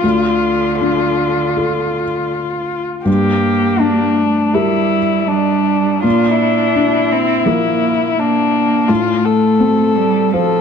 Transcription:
Already playing: F4
0.02 D2 D3
0.81 D4
1.56 F4 A4
3.05 G2 A#3 G4
3.80 D4
4.17 A3
4.54 G3 E4 G4 A#4
5.28 G3 D4
6.04 A#2 D4 F4
6.41 E4
6.76 D4
7.11 C4
7.46 F3 A#3 A#4
8.19 A#3 D4
8.88 A2 A3 F4
9.25 A4
9.60 C4
9.96 G3
10.32 F3 A4 C5 F5

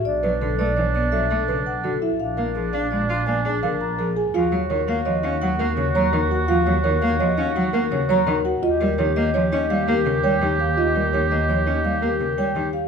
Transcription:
Already playing: F#4 E5
0.05 B1 D4 D5
0.23 F#3 B4
0.41 D3 A4
0.59 A3 B4 D5
0.76 E3 C#5
0.95 B3 D5
1.12 F#3 A4 E5
1.30 A3 A4
1.48 C#3 B4
1.66 F#5
1.84 D3 F#4 A4
2.02 E4 E5
2.20 A#1 D4 F5
2.37 A#3 A#4 F5
2.55 F3 G#4
2.73 D4 F5
2.91 G#3 D5
3.09 F4 F5
3.26 A#3 D5 G#5
3.45 D4 G#4
3.63 D3 A#4 F5
3.81 A#5
3.98 F3 G#4 A#4
4.16 G#4 G#5
4.34 D#2 F3 F4 F#4 F5
4.52 F#3 C#5
4.70 D#3 A#4 C#5
4.88 A#3 F5
5.05 F3 C#5 D#5
5.23 C#4 D#4 F5
5.42 F#3 F#5
5.59 A#3 A#4
5.77 C#3 C#5
5.95 F#3 C#5 A#5
6.13 D#3 A#4
6.31 F#4 F#5
6.48 F3 F4 F5
6.66 F#3 C#5
6.84 D#3 A#4 C#5
7.02 A#3 F5
7.20 F3 C#5 D#5
7.37 C#4 D#4 F5
7.55 F#3 F#5
7.73 A#3 A#4
7.91 C#3 C#5
8.09 F#3 C#5 A#5
8.27 D#3 A#4
8.45 F#4 F#5
8.62 D#2 F4 G4 D#5
8.81 G3 A#4
8.98 D#3 G4 C#5
9.16 A#3 D#5
9.34 F3 C#5
9.52 C#4 D#4 D#5
9.70 G3 F5
9.88 A#3 G4 A#4
10.06 C#3 A#4
10.23 G3 C#5 G5
10.41 D#3 G4
10.59 G4 F5
10.77 F4 D#5
10.95 G3 A#4
11.13 D#3 G4 C#5
11.31 A#3 D#5
11.49 F3 C#5
11.66 C#4 D#4 D#5
11.84 G3 F5
12.02 A#3 G4 A#4
12.20 C#3 A#4
12.38 G3 C#5 G5
12.56 D#3 G4
12.73 G4 F5

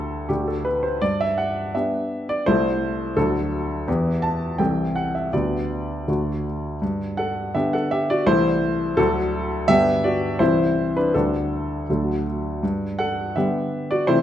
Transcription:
Already playing: D2 G3 D4 G4 A4
0.29 D2 A3 D4 F#4 G4
0.48 A4
0.65 B4
0.83 C5
1.02 G2 D5
1.21 E5
1.38 F#5
1.75 B3 D4 G4 E5
2.29 D5
2.46 C2 A3 E4 A4 C5
3.16 D2 F#3 D4 A4
3.88 E2 E3 B3 G4
4.22 A5
4.58 C2 E3 C4 A4 G5
4.96 F#5
5.15 E5
5.33 D2 D3 B3 G4 D5
6.08 D2 D3 A3 F#4
6.82 G2
7.17 A4 F#5
7.55 D3 B3 D4 G4 E5
7.73 A4 F#5
7.91 G4 E5
8.10 F#4 D5
8.26 C2 E3 A3 E4 C5
8.97 D2 D3 F#3 A3 D4 A4
9.68 G2 D3 G3 B3 G4 E5
10.04 F#4 D5
10.39 C2 E3 G3 C4 E4 C5
10.97 D4 B4
11.14 D2 D3 G3 D4 A4
11.90 D2 D3 F#3 A3
12.63 G2
12.99 A4 F#5
13.36 D3 G3 B3 G4 E5
13.91 F#4 D5
14.07 C3 E3 A3 E4 C5

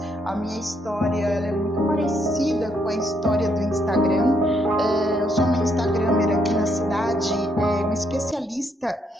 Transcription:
Already playing: F2 G#3 C4 D#4 F4 G#5 C6 D#6
1.01 F2 D#5
1.27 G#4
1.51 G4
1.77 G#3 C#4 D#4 D#5
2.02 F5
2.26 D#5
2.50 G#4
2.74 G4
3.00 D#5
3.25 F2 D#5
3.48 G#4
3.71 G4
3.94 G#3 C4 D#4 D#5
4.18 F5
4.41 D#5
4.65 G#4 G#5 C6
4.71 D#6
4.89 G4
5.12 D#5
5.37 F2 D#5
5.61 G#4
5.83 G4
6.08 G#3 C4 D#4 D#5
6.32 F5
6.55 D#5
6.81 G#4
7.05 G4
7.31 D#5
7.57 F2 G#4 G#5 C6
7.63 D#6
7.84 D#5
8.11 C#5

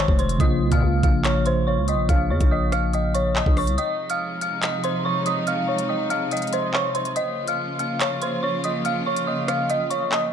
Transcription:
Already playing: D#3 G#3 F4
0.00 C#5 C#6
0.08 F1, kick
0.19 C5 C6, closed hi-hat
0.29 closed hi-hat
0.38 A#1 C#3 A#3 F4 D#5 D#6, kick, closed hi-hat
0.61 C2
0.71 A#2 F5 F6, kick, closed hi-hat
0.82 C#2
1.03 A#1 F5 F6, kick, closed hi-hat
1.24 C#5 C#6, clap, closed hi-hat
1.46 C5 C6, closed hi-hat
1.67 C#5 C#6
1.77 C#2
1.88 D#5 D#6, closed hi-hat
1.93 A#1
2.09 A#1 F5 F6, kick, closed hi-hat
2.30 F2 C#5 C#6
2.40 A#1, kick, closed hi-hat
2.51 D#5 D#6
2.72 F5 F6, cross-stick, closed hi-hat
2.93 D#5 D#6, closed hi-hat
3.14 C#5 C#6, closed hi-hat
3.36 D#5 D#6, clap
3.46 A#1, kick
3.57 C#5 C#6, cross-stick, open hi-hat
3.67 C2, closed hi-hat
3.78 C3 F3 G#3 D#4 D#5 D#6, closed hi-hat
4.10 F5 F6, closed hi-hat
4.41 F5 F6, closed hi-hat
4.62 D#5 D#6, clap, closed hi-hat
4.84 C5 C6, closed hi-hat
5.05 C#5 C#6
5.26 D#5 D#6, closed hi-hat
5.47 F5 F6, closed hi-hat
5.68 C#5 C#6
5.78 closed hi-hat
5.89 D#5 D#6
6.10 F5 F6, closed hi-hat
6.31 D#5 D#6, closed hi-hat
6.37 closed hi-hat
6.42 closed hi-hat
6.47 closed hi-hat
6.53 C5 C6, closed hi-hat
6.74 C#5 C#6, clap
6.95 C5 C6, closed hi-hat
7.05 closed hi-hat
7.16 C#3 F3 A#3 F4 D#5 D#6, closed hi-hat
7.47 F5 F6, closed hi-hat
7.79 F5 F6, closed hi-hat
8.00 C#5 C#6, clap, closed hi-hat
8.22 C5 C6, closed hi-hat
8.43 C#5 C#6
8.64 D#5 D#6, closed hi-hat
8.85 F5 F6, closed hi-hat
9.06 C#5 C#6
9.17 closed hi-hat
9.27 D#5 D#6
9.48 F5 F6, cross-stick, closed hi-hat
9.70 D#5 D#6, closed hi-hat
9.90 C#5 C#6, closed hi-hat
10.12 D#5 D#6, clap

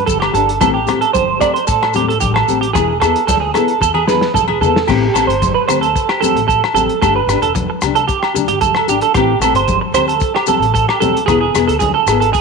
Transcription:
0.06 G1 A4, kick, closed hi-hat, high conga, maracas
0.20 G4, cross-stick, low agogo
0.33 G1 D4 G4 A4, closed hi-hat, muted conga, maracas
0.49 closed hi-hat
0.60 A1 E3 A3 C4 G4 A4, kick, cross-stick, closed hi-hat, low agogo, maracas
0.74 G4
0.86 A2 A3 C4 G4, cross-stick, closed hi-hat, muted conga, low agogo, maracas
1.01 A4, closed hi-hat
1.13 G1 C5, kick, closed hi-hat, high conga, maracas
1.40 A3 C4 G4 D5, kick, cross-stick, closed hi-hat, low agogo, maracas
1.54 C5, closed hi-hat
1.67 A2 A4, kick, closed hi-hat, muted conga, maracas
1.83 cross-stick, low agogo
1.94 A3 C4 G4, closed hi-hat, high conga, maracas
2.08 A4, closed hi-hat
2.20 A1 G4, kick, closed hi-hat, high conga, maracas
2.34 A4, cross-stick, low agogo
2.48 A1 A3 C4 G4, closed hi-hat, muted conga, maracas
2.61 G4, closed hi-hat
2.73 E1 E3 E4 G#4, muted nylon-string guitar stroke, kick, cross-stick, closed hi-hat, muted conga, low agogo, maracas
2.78 G#4
3.00 E2 E4 G#4 A4, cross-stick, closed hi-hat, muted conga, low agogo, maracas
3.05 B3
3.16 closed hi-hat
3.27 D2 A4, kick, closed hi-hat, high conga, maracas
3.40 G#4
3.54 B3 E4 G#4 A4, cross-stick, closed hi-hat, low agogo, maracas
3.68 closed hi-hat
3.80 E2 A4, kick, high tom, muted conga, maracas
3.94 G#4, high tom, low agogo
4.07 B3 E4 G#4 B4, snare, high conga, maracas
4.21 snare
4.34 E1 A4, kick, mid tom, high conga, maracas
4.48 G#4, mid tom, low agogo
4.60 E2 E4 G#4 A4, floor tom, muted conga, low conga, maracas
4.65 B3
4.76 snare
4.87 A1 E3 A3 C4 G4, kick, cross-stick, crash, muted conga, low agogo, maracas
5.14 A1 C4 G4 A4, cross-stick, closed hi-hat, muted conga, low agogo, maracas
5.18 A3
5.27 G1 C5, closed hi-hat, maracas
5.42 kick, closed hi-hat, high conga, maracas
5.54 B4
5.68 D2 C4 G4 C5, cross-stick, closed hi-hat, low agogo, maracas
5.72 A3
5.81 A4, closed hi-hat, maracas
5.96 kick, closed hi-hat, muted conga, maracas
6.09 G4, cross-stick, low agogo
6.21 C4 G4 A4, closed hi-hat, high conga, maracas
6.26 A3
6.35 A1, closed hi-hat
6.48 A4, kick, closed hi-hat, maracas
6.64 cross-stick, low agogo
6.74 A1 A3 C4 G4 A4, closed hi-hat, muted conga, high conga, maracas
6.89 closed hi-hat
7.02 G1 A3 D4 G4 A4, kick, cross-stick, closed hi-hat, muted conga, low agogo, maracas
7.16 B4
7.27 G1 G4, cross-stick, closed hi-hat, muted conga, low agogo, maracas
7.32 D4
7.41 E1 A4, closed hi-hat, maracas
7.55 muted clean electric guitar stroke, kick, closed hi-hat, high conga, maracas
7.70 muted clean electric guitar stroke
7.81 C2 G4, cross-stick, closed hi-hat, low agogo, maracas
7.86 D4
7.95 A4, closed hi-hat, maracas
8.08 G4, kick, closed hi-hat, muted conga, maracas
8.23 cross-stick, low agogo
8.34 D4 G4, muted clean electric guitar stroke, closed hi-hat, high conga, low conga, maracas
8.48 G1 G4, closed hi-hat
8.61 A4, kick, closed hi-hat, high conga, maracas
8.75 cross-stick, low agogo
8.87 G#1 D4 G4, closed hi-hat, muted conga, maracas
9.01 A4, closed hi-hat
9.14 A1 E3 A3 C4 G4, kick, cross-stick, closed hi-hat, low agogo, maracas
9.39 A1 G4 A4, cross-stick, closed hi-hat, muted conga, maracas
9.44 A3 C4, low agogo
9.53 G1 C5, closed hi-hat, maracas
9.68 kick, closed hi-hat, high conga, maracas
9.81 muted clean electric guitar stroke
9.92 D2 C4 G4 C5, cross-stick, closed hi-hat, low agogo, maracas
9.98 A3
10.07 A4, closed hi-hat, maracas
10.20 kick, closed hi-hat, muted conga, maracas
10.35 G4, cross-stick, low agogo
10.46 C4 G4 A4, closed hi-hat, high conga, maracas
10.59 A1, closed hi-hat
10.74 A4, kick, closed hi-hat, maracas
10.88 G4, cross-stick, low agogo
11.00 B1 A3 C4 G4 A4, closed hi-hat, muted conga, high conga, maracas
11.17 closed hi-hat
11.26 E1 E3 B3 E4 G#4, kick, cross-stick, closed hi-hat, muted conga, low agogo, maracas
11.31 G#4
11.41 G#4
11.55 E1 B3 E4 G#4, cross-stick, closed hi-hat, muted conga, low agogo, maracas
11.68 D2 A4, closed hi-hat, maracas
11.79 G#4, kick, closed hi-hat, high conga, maracas
11.94 A4
12.06 G#1 E4 G#4, cross-stick, closed hi-hat, low agogo, maracas
12.11 B3
12.20 A4, closed hi-hat, maracas
12.33 G#4, kick, closed hi-hat, maracas
12.37 muted conga

